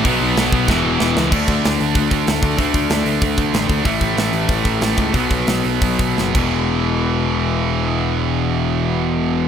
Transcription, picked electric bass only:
0.05 0.19 B1 medium
0.21 0.35 B1 medium
0.37 0.51 B1 loud
0.52 0.66 B1 medium
0.68 0.82 E1 loud
0.85 0.99 E1 loud
1.00 1.14 E1 medium
1.17 1.30 C#2 medium
1.32 1.44 D2 medium
1.48 1.60 D2 medium
1.65 1.77 D2 medium
1.81 1.92 D2 medium
1.95 2.07 D2 loud
2.11 2.23 D2 medium
2.28 2.39 D2 medium
2.43 2.54 D2 medium
2.59 2.71 D2 medium
2.74 2.86 D2 medium
2.90 3.02 D2 loud
3.05 3.17 D2 medium
3.22 3.34 D2 loud
3.38 3.50 D2 medium
3.53 3.65 A1 medium
3.69 3.81 D2 medium
3.85 3.97 A1 medium
4.01 4.13 A1 medium
4.17 4.29 A1 medium
4.32 4.45 A1 medium
4.48 4.61 A1 medium
4.65 4.77 A1 medium
4.81 4.94 A1 medium
4.98 5.10 C#2 medium
5.15 5.27 B1 medium
5.30 5.43 B1 medium
5.47 5.60 B1 medium
5.65 5.78 B1 medium
5.81 5.95 B1 medium
5.99 6.13 B1 medium
6.18 6.31 F#1 medium
6.35 9.48 E1 medium

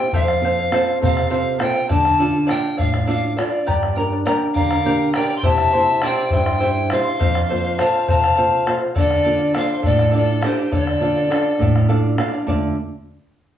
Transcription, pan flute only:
0.00 0.14 G5 loud
0.14 0.98 F5 loud
1.04 1.30 F5 loud
1.31 1.58 F5 medium
1.61 1.88 G5 medium
1.90 2.45 A5 loud
2.49 2.76 G5 loud
2.78 3.06 F5 medium
3.08 3.35 F5 medium
3.37 3.94 D5 medium
4.25 4.32 D5 medium
4.54 5.09 F5 loud
5.13 5.34 G5 medium
5.36 5.46 C6 medium
5.44 6.06 A5 loud
6.04 6.32 G5 loud
6.33 6.93 G5 loud
6.92 7.81 F5 loud
7.79 8.07 A5 loud
8.07 8.70 A5 loud
8.98 9.52 D5 loud
9.57 9.83 F5 medium
9.85 10.12 D5 medium
10.15 10.45 D5 medium
10.44 10.73 C5 medium
10.74 10.85 C#5 medium
10.85 11.86 D5 medium

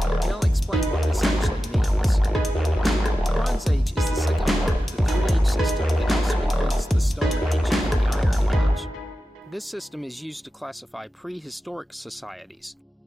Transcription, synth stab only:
0.73 0.88 D#4 medium
0.73 0.88 G#4 medium
0.73 0.88 B4 loud
2.35 2.44 D#4 medium
2.35 2.44 G#4 medium
2.35 2.44 B4 loud
3.97 4.12 D#4 medium
3.97 4.12 G#4 medium
3.97 4.12 B4 loud
5.08 5.18 D#4 medium
5.08 5.18 G#4 medium
5.08 5.18 B4 medium
5.59 5.68 D#4 medium
5.59 5.68 G#4 medium
5.59 5.68 B4 loud
7.21 7.36 D#4 medium
7.21 7.36 G#4 medium
7.21 7.36 B4 loud
8.53 8.68 D#4 medium
8.53 8.68 G#4 medium
8.53 8.68 B4 loud

